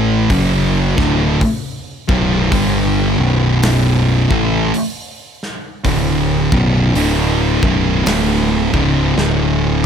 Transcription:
Already playing: picked electric bass A1, distorted electric guitar A2 E3 A3
0.30 picked electric bass F#1, distorted electric guitar F#2 C#3 F#3, kick, open hi-hat
0.97 picked electric bass D1, distorted electric guitar D2 A2 D3, kick, snare
1.41 kick, open hi-hat
2.08 picked electric bass B0, distorted electric guitar B1 F#2 B2, kick
2.51 picked electric bass G1, distorted electric guitar G2 D3 G3, kick, open hi-hat
3.18 picked electric bass B0, distorted electric guitar B1 F#2 B2
3.63 snare, open hi-hat
4.30 picked electric bass A1, distorted electric guitar A2 E3 A3, kick
4.74 open hi-hat
5.43 snare
5.84 picked electric bass D1, distorted electric guitar D2 A2 D3, kick, open hi-hat
6.52 picked electric bass B0, distorted electric guitar B1 F#2 B2, kick
6.94 picked electric bass D1, distorted electric guitar D2 A2 D3, open hi-hat
7.63 picked electric bass B0, distorted electric guitar B1 F#2 B2, kick
8.05 picked electric bass D1, distorted electric guitar D2 A2 D3, snare, open hi-hat
8.73 picked electric bass C#1, distorted electric guitar C#2 G#2 C#3, kick
9.16 picked electric bass D1, distorted electric guitar D2 A2 D3, snare

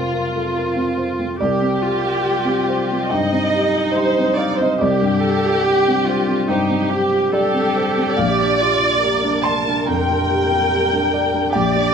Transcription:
Already playing: felt piano F2 C3 C4 A4 A#4 C5, violin section F4, viola F4
0.13 felt piano A#4
0.35 felt piano A4
0.56 felt piano A#4
0.76 felt piano C4
0.98 felt piano C5
1.19 felt piano C4
1.39 felt piano C2 D5, violin section G4, viola G4
1.61 felt piano C4
1.82 viola F4, felt piano G4
2.05 felt piano F4
2.25 felt piano G4
2.45 felt piano C4
2.69 felt piano C5
2.91 felt piano C4
3.09 felt piano G2 G5, viola D#4, violin section D#5
3.32 felt piano C4
3.54 felt piano G4
3.75 felt piano F4
3.94 felt piano G4 D#5, violin section C5
4.18 felt piano C4
4.36 violin section D5, felt piano F5
4.40 felt piano C5
4.56 violin section C5
4.60 felt piano C4 D#5
4.79 felt piano C2 D5, viola G4, violin section G4
5.02 felt piano G2
5.20 felt piano G4, viola A4
5.46 felt piano F4
5.63 viola G4, felt piano G4
5.88 felt piano C4
6.04 viola F4, felt piano C5
6.28 felt piano C4
6.48 felt piano G2 C5, viola D#4, violin section G4
6.69 felt piano C4
6.90 viola G4, felt piano G4
7.13 felt piano F4
7.31 violin section G4, felt piano G4 D5, viola A4
7.54 felt piano C4
7.76 felt piano C5
7.97 felt piano C4
8.17 felt piano A#1 F5, viola G4, violin section D5
8.40 felt piano D4
8.61 viola F4, felt piano G4
8.83 felt piano F4
9.02 felt piano G4, viola A#4
9.23 felt piano D4
9.43 felt piano D5 C6, violin section A5
9.67 felt piano D4
9.86 felt piano F2 A#5, violin section G5
10.11 felt piano D4
10.31 felt piano G4
10.51 felt piano F4
10.71 felt piano G4
10.93 felt piano D4
11.14 felt piano D5
11.34 felt piano D4
11.53 felt piano A#1 G5, viola G4, violin section D5
11.75 felt piano D4

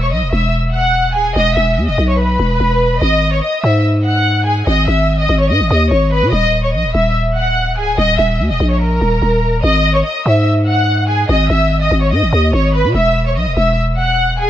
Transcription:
Already playing: 808-style bass E1
0.02 violin section C#5 C#6
0.12 808-style bass B1, violin section D#5 D#6
0.22 808-style bass E1
0.32 808-style bass E1, violin section E5 E6
0.73 violin section F#5 F#6
1.15 808-style bass D#1, violin section G#4 G#5
1.26 808-style bass E1
1.36 808-style bass E1, violin section D#5 D#6
1.57 808-style bass E1, violin section E5 E6
1.77 808-style bass E2
1.88 808-style bass E1, violin section D#5 D#6
1.98 808-style bass B1
2.09 violin section C#5 C#6
2.19 violin section B4 B5
2.39 808-style bass E1
2.60 808-style bass E1
3.02 808-style bass G#1, violin section D#5 D#6
3.32 violin section C#5 C#6
3.43 violin section D#5 D#6
3.64 808-style bass G#2, violin section E5 E6
4.05 violin section F#5 F#6
4.45 violin section G#4 G#5
4.67 808-style bass G#1, violin section D#5 D#6
4.88 808-style bass G#1, violin section E5 E6
5.19 violin section D#5 D#6
5.29 808-style bass G#1
5.39 violin section C#5 C#6
5.50 808-style bass G#2, violin section D#5 D#6
5.60 808-style bass G#1
5.71 808-style bass D#2, violin section D#5 D#6
5.91 808-style bass G#1, violin section C#5 C#6
6.12 violin section B4 B5
6.22 808-style bass B2
6.33 808-style bass D#1, violin section D#5 D#6
6.63 violin section C#5 C#6
6.74 808-style bass A#1, violin section D#5 D#6
6.84 808-style bass D#1
6.94 808-style bass D#1, violin section E5 E6
7.36 violin section F#5 F#6
7.77 808-style bass C#1, violin section G#4 G#5
7.88 808-style bass D#1
7.98 808-style bass D#1, violin section D#5 D#6
8.19 808-style bass D#1, violin section E5 E6
8.39 808-style bass D#2
8.50 808-style bass D#1, violin section D#5 D#6
8.60 808-style bass A#1
8.70 violin section C#5 C#6
8.81 violin section A#4 A#5
9.01 808-style bass D#1
9.22 808-style bass D#1
9.64 808-style bass G#1, violin section D#5 D#6
9.95 violin section C#5 C#6
10.05 violin section D#5 D#6
10.26 808-style bass G#2, violin section E5 E6
10.67 violin section F#5 F#6
11.08 violin section G#4 G#5
11.29 808-style bass G#1, violin section D#5 D#6
11.50 808-style bass G#1, violin section E5 E6
11.81 violin section D#5 D#6
11.91 808-style bass G#1
12.01 violin section C#5 C#6
12.12 808-style bass G#2, violin section D#5 D#6
12.22 808-style bass G#1
12.33 808-style bass D#2, violin section D#5 D#6
12.53 808-style bass G#1, violin section C#5 C#6
12.74 violin section B4 B5
12.84 808-style bass B2
12.95 808-style bass E1, violin section E5 E6
13.26 violin section C#5 C#6
13.36 808-style bass B1, violin section D#5 D#6
13.46 808-style bass E1
13.56 808-style bass E1, violin section E5 E6
13.97 violin section F#5 F#6
14.39 808-style bass D#1, violin section G#4 G#5

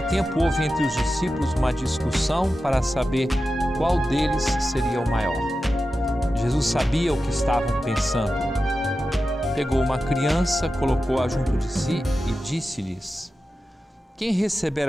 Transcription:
Already playing: analog synth pad C#3 G3 A#3 G4 A#4, analog polysynth C#4 G4 A#4 C#5 F5
0.11 analog synth bass C#2, open hi-hat
0.26 closed hi-hat
0.40 analog synth bass D#2, analog synth pad D#3 G4, analog polysynth D#4 G4 A#4 D#5 G5, kick, closed hi-hat
0.55 closed hi-hat
0.69 analog synth bass D#2, analog polysynth A#5, closed hi-hat
0.84 closed hi-hat
0.98 analog synth bass D#2, kick, snare, clap, closed hi-hat
1.13 closed hi-hat
1.27 analog synth bass D#2, closed hi-hat
1.42 analog synth bass D#2, closed hi-hat
1.56 analog synth bass D#2, kick, closed hi-hat
1.71 closed hi-hat
1.85 analog synth bass D#2, closed hi-hat
2.00 analog synth bass D#2, closed hi-hat
2.14 analog synth bass D#2, kick, snare, clap, closed hi-hat
2.29 closed hi-hat
2.44 analog synth bass D#2, open hi-hat
2.59 closed hi-hat
2.73 analog synth bass F1, analog synth pad C3 F3 G#3 F4 G#4, analog polysynth C4 F4 G#4 C5, kick, closed hi-hat
2.88 closed hi-hat
3.02 analog synth bass F1, closed hi-hat
3.17 closed hi-hat
3.31 analog synth bass F1, analog polysynth G#5, kick, snare, clap, closed hi-hat
3.46 closed hi-hat
3.60 analog synth bass F1, closed hi-hat
3.75 analog synth bass F1, closed hi-hat
3.89 analog synth bass F1, analog polysynth G#5, kick, closed hi-hat
4.04 closed hi-hat
4.19 analog synth bass F1, closed hi-hat
4.33 analog synth bass F1, closed hi-hat
4.47 analog synth bass F1, kick, snare, clap, closed hi-hat
4.62 closed hi-hat
4.77 analog synth bass G#1, open hi-hat
4.92 closed hi-hat
5.06 analog synth bass A#1, analog synth pad C#3 A#3 A#4, analog polysynth C#4 F4 A#4 C#5 A#5, kick, closed hi-hat
5.20 closed hi-hat
5.35 analog synth bass A#1, closed hi-hat
5.50 closed hi-hat
5.64 analog synth bass A#1, analog polysynth F5, kick, snare, clap, closed hi-hat
5.79 closed hi-hat
5.93 analog synth bass A#1, closed hi-hat
6.08 analog synth bass A#1, closed hi-hat
6.22 analog synth bass A#1, kick, closed hi-hat
6.37 closed hi-hat
6.51 analog synth bass A#1, closed hi-hat
6.66 analog synth bass A#1, closed hi-hat
6.80 analog synth bass A#1, kick, snare, clap, closed hi-hat
6.95 closed hi-hat
7.10 analog synth bass G1, analog synth pad A#3 G5, analog polysynth C#4 G4 A#4 C#5, open hi-hat
7.25 closed hi-hat
7.39 analog polysynth C#5, kick, closed hi-hat
7.53 closed hi-hat
7.68 analog synth bass G1, closed hi-hat
7.83 analog polysynth D#5, closed hi-hat
7.97 analog synth bass G1, kick, snare, clap, closed hi-hat
8.12 closed hi-hat
8.26 analog synth bass G1, analog polysynth F5, closed hi-hat
8.41 analog synth bass G1, closed hi-hat
8.55 analog synth bass G1, analog polysynth G5, kick, closed hi-hat
8.70 closed hi-hat
8.84 analog synth bass G1, closed hi-hat
8.99 analog synth bass G1, closed hi-hat
9.13 analog synth bass G1, analog polysynth D#5, kick, snare, clap, closed hi-hat
9.28 closed hi-hat
9.43 analog synth bass G1, analog polysynth F5, open hi-hat
9.57 closed hi-hat
9.72 analog synth bass F1, analog synth pad C3 G#3 F4, analog polysynth C4 F4 G#4 C5, kick, closed hi-hat
9.86 closed hi-hat
10.01 analog synth bass F1, closed hi-hat
10.15 closed hi-hat
10.30 analog synth bass F1, kick, snare, clap, closed hi-hat
10.45 closed hi-hat
10.59 analog synth bass F1, closed hi-hat
10.74 analog synth bass F1, closed hi-hat
10.88 analog synth bass F1, kick, closed hi-hat, high tom
11.03 closed hi-hat
11.17 analog synth bass F1, closed hi-hat, mid tom
11.32 analog synth bass F1, closed hi-hat, mid tom
11.46 analog synth bass F1, kick, closed hi-hat, mid tom
11.61 closed hi-hat
11.75 analog synth bass G1, floor tom, open hi-hat
11.90 closed hi-hat, floor tom
12.05 analog synth bass F1, analog synth pad C3 G3 G#3 F4 G4, analog polysynth C4 F4 G#4 C5, kick, crash

